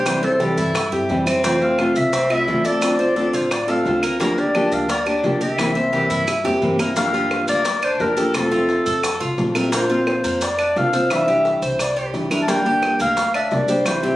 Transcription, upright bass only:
Already playing: C2
0.58 G2
0.92 G2
1.10 F2
1.96 C2
2.48 D2
3.34 A1
3.86 D2
4.72 D2
5.24 C2
6.10 G2
6.45 F2
6.62 G2
7.48 D2
8.00 F2
8.86 F2
9.21 C2
9.38 A#1
10.24 F2
10.76 C2
11.62 C2
12.14 G1
13.00 D2
13.52 C2

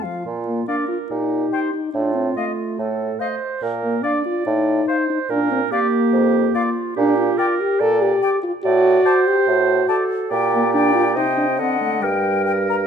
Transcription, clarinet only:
0.04 F4
0.25 F4
0.67 A#4
1.11 G4
1.95 F4
2.79 A4
3.20 C5
3.63 A#4
4.04 D5
4.88 C5
5.30 A#4
5.72 G4
6.55 F4
6.96 G4
7.38 A#4
7.80 D5
8.64 D5
9.06 C5
9.89 A4
10.31 G4
11.16 C5
11.60 A4
12.03 A#4

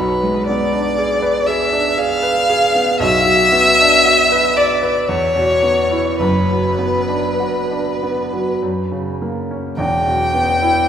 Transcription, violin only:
Already playing: B4
0.47 D5
1.47 E5
1.98 F5
3.00 E5
4.57 D5
5.08 C#5
6.19 B4
9.78 G5

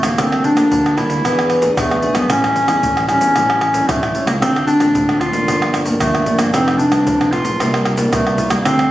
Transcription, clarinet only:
0.04 A#3
0.20 C4
0.45 D4
0.97 E4
1.78 A3
2.15 B3
2.30 C#4
3.08 C#4
3.88 A3
4.26 A#3
4.41 C4
4.67 D4
5.20 F4
6.01 A3
6.38 A#3
6.53 C4
6.78 D4
7.31 F4
8.13 A3
8.50 A#3
8.65 C4

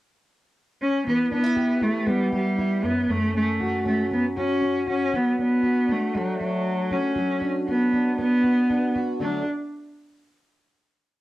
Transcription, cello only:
0.82 C#4
1.07 B3
1.32 B3
1.83 A3
2.08 G3
2.35 G3
2.84 B3
3.10 A3
3.36 A3
3.87 A3
4.13 B3
4.38 C#4
4.90 C#4
5.16 B3
5.41 B3
5.91 A3
6.17 F#3
6.41 F#3
6.93 C#4
7.68 B3
8.20 B3
9.22 D4

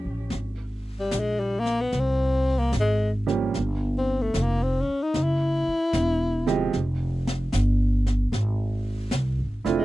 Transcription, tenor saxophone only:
1.00 G3
1.20 G#3
1.40 G3
1.60 A#3
1.81 B3
2.00 C4
2.59 A#3
2.80 G#3
3.98 C4
4.22 A3
4.42 A#3
4.63 C4
4.81 C#4
5.03 D#4
5.24 E4
9.78 G#3

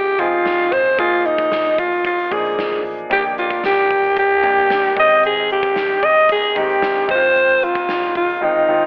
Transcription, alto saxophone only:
Already playing: G4
0.19 F4
0.72 C5
0.99 F4
1.26 D#4
1.79 F4
2.06 F4
2.33 G#4
3.12 G4
3.39 F4
3.65 G4
4.19 G4
4.99 D#5
5.26 G#4
5.52 G4
6.05 D#5
6.32 G#4
6.58 G4
7.11 C5
7.64 F4
8.17 F4
8.44 D#4

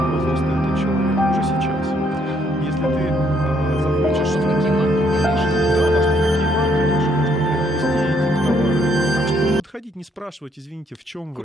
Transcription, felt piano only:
Already playing: C4 D6 D#6
1.17 G5
2.84 C5
4.04 D#5
5.24 F5
7.82 C4
8.48 A#3
9.42 A3

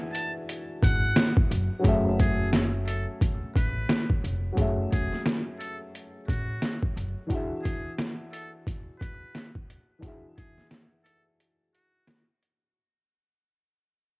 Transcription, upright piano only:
Already playing: E3 D4 F#4 G#4 E5
1.79 F#3 C#4
1.83 A3 G#4
1.88 E5
4.53 F#3 C#4
4.57 A3 G#4
4.61 E5
7.27 E3 D4
7.31 F#4 G#4
7.35 E5
9.99 E3 D4
10.03 F#4 G#4
10.07 E5

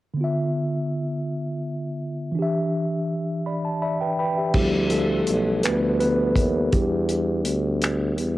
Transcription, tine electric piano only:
0.14 D3 B3
0.21 F4 E5
2.32 E3 D4
2.39 G4 E5
3.46 D5 B5
3.65 A5
3.82 D5 E5 B5
4.01 B4 G5
4.19 B4 G5 B5
4.37 G4 E5
4.54 F3 G3 B3 E4 G4
4.90 A3 A4
5.64 B3 B4
6.00 B3 B4
6.73 G3 B3 D4 G4

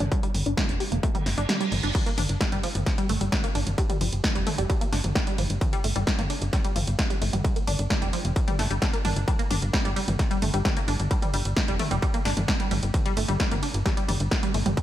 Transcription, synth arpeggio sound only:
0.00 D4
0.12 G3
0.23 G3
0.46 D4
0.57 G3
0.80 G4
0.92 A#3
1.03 A3
1.15 G3
1.38 D4
1.49 G3
1.61 G3
1.83 D4
1.95 G3
2.06 A#3
2.18 D4
2.41 G3
2.52 G3
2.64 F3
2.98 G3
3.09 A3
3.21 G3
3.32 G3
3.44 A#3
3.55 D4
3.78 G3
3.90 G3
4.01 F3
4.35 G3
4.47 A3
4.58 G3
4.70 G3
4.81 A#3
4.92 D4
5.15 G3
5.27 G3
5.38 F3
5.73 G3
5.84 A3
5.96 G3
6.07 G3
6.19 A#3
6.30 D4
6.53 G3
6.64 G3
6.76 F3
7.10 G3
7.22 A3
7.33 G3
7.44 G3
7.56 A#3
7.67 D4
7.90 G3
8.02 G3
8.13 F3
8.48 G3
8.59 A3
8.71 G3
8.82 G3
8.93 A#3
9.05 D4
9.28 G3
9.39 A#3
9.50 D4
9.73 G3
9.85 G3
9.96 G3
10.31 G3
10.42 A3
10.54 G3
10.65 G3
10.77 A#3
10.88 D4
11.11 G3
11.22 G3
11.34 G3
11.68 G3
11.79 A3
11.91 G3
12.02 G3
12.14 A#3
12.25 D4
12.48 G3
12.60 G3
12.71 G3
13.06 G3
13.17 A3
13.28 G3
13.40 G3
13.51 A#3
13.63 D4
13.85 G3
13.97 G3
14.08 G3
14.43 G3
14.54 A3
14.66 G3
14.77 G3

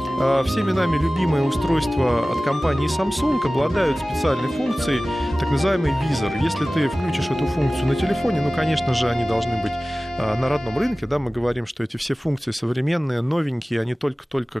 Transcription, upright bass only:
Already playing: C2
0.47 G#2
0.89 D#2
1.00 D#2
1.55 A#1
1.97 F2
2.08 F2
2.62 D#2
3.05 A#1
3.16 A#1
3.32 D3
3.44 C3
3.59 A#2
3.70 G#1
4.12 D#2
4.24 D#2
4.77 G1
5.19 D2
5.31 D2
5.85 C2
6.27 G2
6.39 G2
6.92 F2
7.35 C2
7.46 C2
7.99 F1

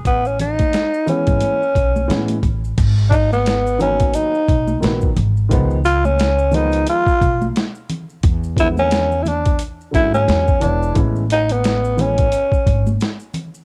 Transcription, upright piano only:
1.06 E3 G#3 B3 C#4
2.08 E3 G#3 B3 C#4
3.78 D#3 F#3 A#3 B3
4.80 D#3 F#3 A#3
4.84 B3
5.49 D#3 F3 G#3 B3
6.51 D#3 F3 G#3 B3
8.56 D3 F3 G#3 B3
9.91 D3 F#3 G#3 C#4
10.60 E3 G#3 B3 C#5
10.95 E3 G#3 B3 C#4
11.97 E3 G#3 B3 C#4

